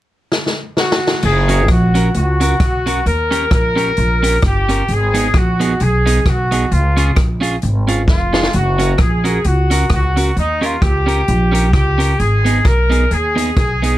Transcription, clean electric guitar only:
1.48 1.62 C#4 medium
1.48 1.62 F#4 medium
1.48 1.63 A#4 loud
1.69 muted clean electric guitar stroke soft
1.95 2.08 C#4 medium
1.95 2.08 F#4 medium
1.95 2.08 A#4 loud
2.40 2.53 C#4 medium
2.40 2.54 F#4 medium
2.40 2.54 A#4 medium
2.86 2.99 C#4 medium
2.86 2.99 F#4 medium
2.86 3.00 A#4 medium
3.31 3.44 C#4 medium
3.31 3.45 G4 medium
3.31 3.45 A#4 medium
3.50 muted clean electric guitar stroke soft
3.76 3.90 C#4 medium
3.76 3.90 G4 medium
3.76 3.90 A#4 medium
4.23 4.36 C#4 medium
4.23 4.36 G4 medium
4.23 4.36 A#4 loud
4.69 4.82 C#4 medium
4.69 4.82 G4 medium
4.69 4.82 A#4 medium
5.14 5.27 B3 medium
5.14 5.27 D#4 medium
5.14 5.28 G#4 loud
5.34 muted clean electric guitar stroke soft
5.60 5.73 B3 medium
5.60 5.73 D#4 medium
5.60 5.74 G#4 loud
6.06 6.19 B3 medium
6.06 6.19 D#4 medium
6.06 6.19 G#4 medium
6.51 6.64 B3 medium
6.51 6.65 D#4 medium
6.51 6.65 G#4 medium
6.97 7.10 C#4 medium
6.97 7.10 F4 medium
6.97 7.10 G#4 medium
7.15 muted clean electric guitar stroke soft
7.41 7.55 C#4 medium
7.41 7.55 F4 loud
7.41 7.56 G#4 medium
7.88 8.01 C#4 medium
7.88 8.01 F4 medium
7.88 8.02 G#4 medium
8.33 8.46 C#4 medium
8.33 8.47 F4 medium
8.33 8.47 G#4 medium
8.78 8.92 C#4 medium
8.78 8.93 F#4 medium
8.78 8.93 A#4 medium
8.97 muted clean electric guitar stroke soft
9.24 9.38 C#4 medium
9.24 9.38 F#4 medium
9.24 9.38 A#4 loud
9.45 muted clean electric guitar stroke soft
9.71 9.84 C#4 medium
9.71 9.84 F#4 loud
9.71 9.85 A#4 medium
10.16 10.30 C#4 medium
10.16 10.30 F#4 medium
10.16 10.30 A#4 medium
10.61 10.75 C#4 medium
10.61 10.75 G4 medium
10.61 10.76 A#4 medium
10.81 muted clean electric guitar stroke soft
11.06 11.20 C#4 medium
11.06 11.21 G4 medium
11.06 11.21 A#4 loud
11.52 11.66 C#4 medium
11.52 11.66 G4 medium
11.52 11.67 A#4 medium
11.98 12.12 C#4 medium
11.98 12.12 G4 medium
11.98 12.12 A#4 medium
12.45 12.58 B3 medium
12.45 12.59 D#4 medium
12.45 12.59 G#4 medium
12.65 muted clean electric guitar stroke soft
12.90 13.03 B3 medium
12.90 13.04 D#4 medium
12.90 13.04 G#4 medium
13.36 13.49 B3 medium
13.36 13.50 D#4 medium
13.36 13.50 G#4 loud
13.82 13.96 B3 medium
13.82 13.96 D#4 medium
13.82 13.96 G#4 medium

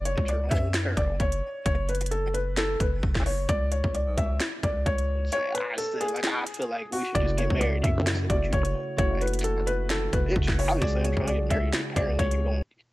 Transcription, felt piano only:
0.05 0.27 C#5 medium
0.29 0.50 D5 medium
0.51 0.72 E5 medium
0.97 1.18 D5 medium
1.21 1.63 C#5 medium
1.66 1.87 C#5 loud
1.89 2.10 B4 medium
2.11 2.33 A4 medium
2.34 2.55 B4 medium
2.58 2.79 A4 medium
2.81 3.23 B4 medium
3.26 3.47 C#5 medium
3.49 3.70 D5 loud
3.72 3.93 C#5 medium
3.95 4.16 D5 medium
4.18 4.39 E5 medium
4.64 4.85 D5 medium
4.86 5.29 C#5 medium
5.33 5.54 C#5 loud
5.55 5.76 B4 medium
5.78 5.99 A4 medium
6.01 6.88 G#4 medium
6.93 7.14 F#4 medium
7.15 7.36 D5 loud
7.38 7.60 C#5 medium
7.62 7.83 D5 medium
7.83 8.05 E5 medium
8.30 8.51 D5 medium
8.53 8.96 C#5 medium
8.98 9.20 C#5 loud
9.22 9.43 B4 medium
9.44 9.65 A4 medium
9.67 9.88 B4 medium
9.91 10.12 A4 medium
10.13 10.56 B4 medium
10.59 10.80 C#5 medium
10.82 11.03 D5 loud
11.05 11.26 C#5 medium
11.28 11.49 D5 medium
11.51 11.72 E5 medium
11.97 12.18 D5 medium
12.19 12.62 C#5 medium

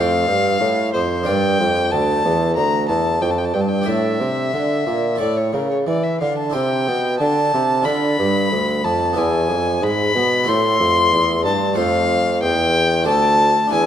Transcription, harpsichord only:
0.00 0.25 F2 medium
0.00 0.25 A3 medium
0.00 1.23 A4 medium
0.00 1.23 C5 medium
0.28 0.58 G2 medium
0.60 0.90 A2 medium
0.95 1.25 F2 medium
1.23 1.57 D4 medium
1.23 3.82 A#4 medium
1.23 3.83 D5 medium
1.28 1.57 G2 medium
1.61 1.90 F2 medium
1.93 2.22 D2 medium
2.26 2.54 E2 medium
2.57 2.86 D2 medium
2.89 3.18 E2 medium
3.21 3.51 F2 medium
3.54 3.84 G2 medium
3.82 5.14 D4 soft
3.82 5.14 A4 soft
3.82 5.15 D5 soft
3.86 4.17 A2 medium
4.21 4.51 C3 medium
4.53 4.84 D3 medium
4.87 5.17 A#2 medium
5.16 6.48 E4 soft
5.16 6.49 A4 soft
5.16 6.49 C#5 soft
5.20 5.50 A2 medium
5.53 5.83 C#3 medium
5.87 6.17 E3 soft
6.21 6.51 D3 medium
6.50 7.80 E4 soft
6.50 7.81 G4 medium
6.50 7.81 C5 soft
6.55 6.84 C3 medium
6.88 7.17 B2 medium
7.20 7.50 D3 medium
7.54 7.83 C3 medium
7.82 9.11 D4 medium
7.82 9.12 F4 medium
7.82 9.13 A4 medium
7.86 8.16 D3 medium
8.20 8.49 G2 medium
8.53 8.82 D2 medium
8.85 9.14 F2 medium
9.13 9.47 B3 medium
9.13 10.43 E4 medium
9.13 10.44 D5 medium
9.17 9.47 E2 medium
9.50 9.80 F2 medium
9.82 10.12 G#2 medium
10.16 10.45 B2 medium
10.44 11.72 A3 medium
10.44 11.73 E4 medium
10.44 11.73 C5 medium
10.48 10.77 A2 medium
10.80 11.10 F2 medium
11.13 11.42 E2 medium
11.44 11.74 G2 medium
11.73 12.38 A3 medium
11.73 13.01 F4 medium
11.73 13.02 C5 medium
11.78 12.38 F2 medium
12.42 13.03 E2 medium
13.02 13.68 A3 medium
13.02 13.69 F4 medium
13.02 13.70 D5 medium
13.07 13.68 D2 medium
13.67 13.87 D4 medium
13.67 13.87 E4 medium
13.67 13.87 B4 medium
13.72 13.87 E2 medium

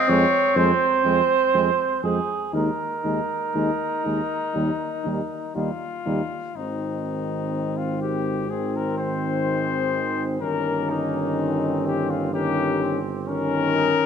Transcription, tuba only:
0.09 0.25 F2 medium
0.55 0.71 F2 medium
1.05 1.21 F2 medium
1.54 1.70 F2 medium
2.03 2.19 F2 medium
2.53 2.69 D#2 medium
3.04 3.20 D#2 medium
3.55 3.71 D#2 medium
4.05 4.21 D#2 medium
4.55 4.71 D#2 medium
5.05 5.21 D#2 medium
5.55 5.71 D#2 medium
6.06 6.22 D#2 medium
6.57 10.38 G#1 soft
10.41 13.91 G1 medium

